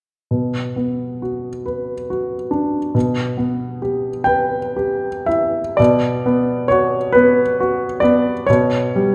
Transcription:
0.31 B2
0.76 B3
1.22 F#4
1.66 B4
2.10 F#4
2.51 D4
2.95 B2
3.38 B3
3.82 G4
4.24 B4 G5
4.76 G4
5.26 E4 E5
5.77 B2 D5
6.26 B3
6.68 F#4 C#5
7.12 B3 B4
7.60 F#4
8.00 B3 D5
8.46 B2 C#5
8.96 G3

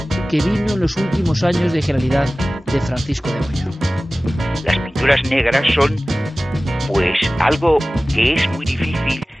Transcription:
0.10 G#1 F#3 B3 D#4 A#4, kick, closed hi-hat, shekere
0.38 B1 D#3 F#3 B3 D#4 A#4, closed hi-hat, high conga, shekere
0.53 B3 D#4 A#4, kick, closed hi-hat, high conga, shekere
0.68 B2, closed hi-hat, shekere
0.83 kick
0.96 C#3 F#3 B3 D#4 A#4, closed hi-hat, low conga, shekere
1.12 D#2, snare, closed hi-hat, high conga, shekere
1.25 G#2 B2, kick, closed hi-hat, shekere
1.40 C#3, shekere
1.53 G#2 F#3 B3 D#4 A#4, snare, closed hi-hat, high conga, shekere
1.69 D#3, closed hi-hat
1.82 F#1, closed hi-hat, shekere
1.98 D#3, snare, high conga
2.10 B1 F#3 B3 D#4 A#4, closed hi-hat, low conga, shekere
2.26 C#3, muted fingered electric bass stroke, snare, shekere
2.39 F#1 F#3 G#3 C#4 E4 A#4, kick, snare, closed hi-hat, shekere
2.55 muted fingered electric bass stroke
2.67 A#1 D#3 G#3 C#4 E4 A#4, closed hi-hat, high conga, shekere
2.83 kick, low conga, shekere
2.96 C#3, closed hi-hat, shekere
3.12 kick
3.24 C#3 G#3 C#4 E4 A#4, closed hi-hat, low conga, shekere
3.40 C#2, snare, high conga, shekere
3.53 F#2 C#3, kick, closed hi-hat, shekere
3.69 D#3, shekere
3.81 F#2 G#3 C#4 E4 A#4, snare, closed hi-hat, high conga, shekere
3.98 E3, closed hi-hat
4.11 E1, snare, closed hi-hat, shekere
4.24 E3, snare, high conga
4.37 A#1 G#3 C#4 E4 A#4, closed hi-hat, low conga, shekere
4.54 D#3, muted fingered electric bass stroke, closed hi-hat, shekere
4.68 G#1 F#3 B3 D#4 A#4, kick, closed hi-hat, shekere
4.83 muted fingered electric bass stroke
4.96 B1 D#3 F#3 B3 D#4 A#4, snare, closed hi-hat, high conga, shekere
5.11 kick, closed hi-hat, shekere
5.24 B2, closed hi-hat, shekere
5.40 kick
5.52 C#3 F#3 B3 D#4 A#4, snare, closed hi-hat, low conga, shekere
5.66 D#2, snare, closed hi-hat, high conga, shekere
5.81 G#2 B2, kick, closed hi-hat, shekere
5.97 C#3, shekere
6.08 G#2 F#3 B3 D#4 A#4, snare, closed hi-hat, high conga, shekere
6.25 D#3, snare, closed hi-hat
6.37 F#1 F#3 B3 D#4, closed hi-hat, shekere
6.52 D#3, snare, high conga
6.65 B1 F#3 B3 D#4 A#4, closed hi-hat, low conga, shekere
6.80 C#3, muted fingered electric bass stroke, shekere
6.94 F#1 F#3 G#3 C#4 E4 A#4, kick, closed hi-hat, shekere
7.10 muted fingered electric bass stroke
7.22 A#1 D#3 G#3 C#4 E4 A#4, closed hi-hat, high conga, shekere
7.37 C#4 E4 A#4, kick, high conga, shekere
7.51 C#3, closed hi-hat, shekere
7.67 kick
7.79 D#3 G#3 C#4 E4 A#4, closed hi-hat, low conga, shekere
7.94 C#2, kick, snare, high conga, shekere
8.08 F#2 C#3, kick, closed hi-hat, shekere
8.22 D#3, kick, shekere
8.36 F#2 G#3 C#4 E4 A#4, snare, closed hi-hat, high conga, shekere
8.51 E3, closed hi-hat
8.64 E1, closed hi-hat, high conga, shekere
8.80 E3, snare, high conga
8.93 A#1 G#3 C#4 E4 A#4, closed hi-hat, low conga, shekere
9.09 D#3, muted fingered electric bass stroke, closed hi-hat, shekere

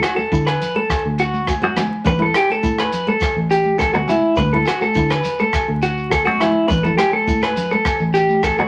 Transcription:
0.02 F#4, cross-stick, closed hi-hat, low agogo, shekere
0.16 A4, high conga, shekere
0.32 D3 E4, kick, shekere
0.47 B4, cross-stick, low agogo, shekere
0.61 closed hi-hat, low conga, shekere
0.75 A3 A4
0.90 kick, cross-stick, low agogo, shekere
1.06 D2
1.18 F#4, closed hi-hat, shekere
1.34 high conga, shekere
1.47 kick, cross-stick, low agogo, shekere
1.62 F#2 B3 F#4, high conga, shekere
1.76 D2 B3, muted clean electric guitar stroke, cross-stick, closed hi-hat, high conga, low conga, low agogo, shekere
2.04 A1 D4 B4, kick, shekere
2.19 E4 A4
2.34 G4, cross-stick, closed hi-hat, low agogo, shekere
2.50 A4, high conga, shekere
2.63 A2 E4, kick, shekere
2.79 B4, cross-stick, low agogo, shekere
2.92 closed hi-hat, low conga, shekere
3.07 A3 A4, shekere
3.21 kick, cross-stick, low agogo, shekere
3.36 A1
3.50 G4, closed hi-hat, shekere
3.65 high conga, shekere
3.79 A4, kick, cross-stick, low agogo, shekere
3.93 D2 B3 F#4, high conga, shekere
4.08 C#2 B3 E4, closed hi-hat, high conga, low conga, low agogo, shekere
4.36 D2 D4 B4, kick, shekere
4.53 E4 A4
4.66 F#4, cross-stick, closed hi-hat, low agogo, shekere
4.81 A4, high conga, shekere
4.95 D3 E4, kick, shekere
5.09 B4, cross-stick, low agogo, shekere
5.24 closed hi-hat, low conga, shekere
5.38 A3 A4, shekere
5.53 kick, cross-stick, low agogo, shekere
5.68 D2
5.82 F#4, closed hi-hat, shekere
5.97 shekere
6.11 A4, kick, cross-stick, low agogo, shekere
6.25 F#2 B3 F#4, high conga, shekere
6.40 D2 B3 E4, cross-stick, closed hi-hat, high conga, low conga, low agogo, shekere
6.68 A1 D4 B4, kick, shekere
6.83 E4 A4, low conga, shekere
6.97 G4, cross-stick, closed hi-hat, high conga, low agogo, shekere
7.13 A4, high conga
7.27 A2 E4, kick, shekere
7.42 B4, cross-stick, low agogo, shekere
7.56 closed hi-hat, low conga, shekere
7.71 A3 A4, shekere
7.85 kick, cross-stick, low agogo, shekere
8.00 A1, shekere
8.14 G4, closed hi-hat, shekere
8.29 high conga, shekere
8.43 A4, kick, cross-stick, low agogo, shekere
8.58 D2 B3 F#4, shekere

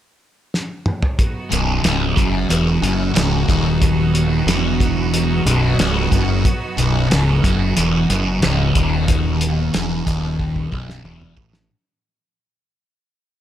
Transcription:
0.54 snare
0.86 mid tom
1.03 floor tom
1.19 F#3 B3 D#4 F#4, kick, closed hi-hat
1.50 B0 B1, closed hi-hat
1.83 C#1 C#2, snare, closed hi-hat
2.17 F#1 F#2, kick, closed hi-hat
2.49 E1 E2, closed hi-hat
2.82 F#1 F#2, closed hi-hat
3.14 C#1 C#2, snare, closed hi-hat
3.48 D#1 D#2, kick, closed hi-hat
3.82 kick, closed hi-hat
4.15 closed hi-hat
4.46 E1 E2, snare, closed hi-hat
4.80 kick, closed hi-hat
5.14 closed hi-hat
5.45 B0 B1, closed hi-hat
5.79 C#1 C#2, snare, closed hi-hat
6.11 F#1 F#2, kick, closed hi-hat
6.45 kick, closed hi-hat
6.77 B0 B1, closed hi-hat
7.10 C#1 C#2, snare, closed hi-hat
7.43 F#1 F#2, kick, closed hi-hat
7.76 E1 E2, snare, closed hi-hat
8.10 F#1 F#2, closed hi-hat
8.42 C#1 C#2, snare, closed hi-hat
8.75 D#1 D#2, kick, closed hi-hat
9.08 kick, closed hi-hat
9.41 closed hi-hat
9.74 E1 E2, snare, closed hi-hat
10.06 D#1 D#2, kick, closed hi-hat
10.40 kick
10.56 kick
10.71 B0 B1, kick
10.90 snare
11.04 E1 E2, mid tom
11.22 mid tom
11.37 A1 A2, kick
11.53 snare

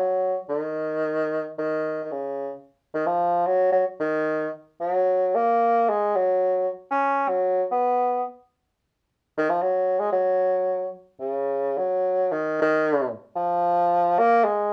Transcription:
Already playing: F#3
0.49 D#3
1.58 D#3
2.03 D#3
2.12 C#3
2.94 D#3
3.07 F3
3.46 F#3
3.72 F#3
4.00 D#3
4.81 F#3
5.35 A#3
5.89 G#3
6.16 F#3
6.91 C#4
7.28 F#3
7.71 B3
9.38 D#3
9.50 F3
9.62 F#3
10.00 G#3
10.12 F#3
11.20 C#3
11.78 F#3
12.32 D#3
12.62 D#3
13.36 F3
14.19 A#3
14.44 G#3

